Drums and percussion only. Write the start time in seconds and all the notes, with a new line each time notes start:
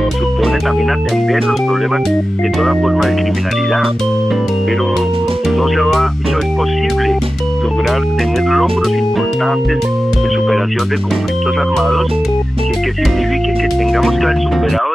0.11 hi-hat pedal, ride
0.43 snare
0.60 ride
1.09 hi-hat pedal, ride
1.40 snare
1.57 ride
2.05 hi-hat pedal, ride
2.54 ride
3.02 hi-hat pedal, ride
3.35 snare, ride
3.51 ride
3.83 snare
3.99 hi-hat pedal, ride
4.48 ride
4.96 hi-hat pedal, ride
5.12 snare
5.28 snare, ride
5.45 ride
5.93 hi-hat pedal, ride
6.25 snare
6.41 ride
6.90 hi-hat pedal, ride
7.22 snare, ride
7.38 ride
7.87 hi-hat pedal, ride
8.19 snare, ride
8.36 ride
8.68 snare
8.84 hi-hat pedal, ride
9.33 ride
9.65 kick
9.82 hi-hat pedal, ride
10.13 kick, ride
10.79 hi-hat pedal, ride
10.95 snare
11.11 snare, ride
11.28 ride
11.76 hi-hat pedal, ride
12.08 snare
12.25 ride
12.57 snare
12.73 hi-hat pedal, ride
13.05 kick, ride
13.54 snare
13.70 hi-hat pedal, ride
13.87 snare
14.03 snare, ride
14.19 mid tom
14.36 mid tom
14.52 mid tom
14.68 hi-hat pedal, mid tom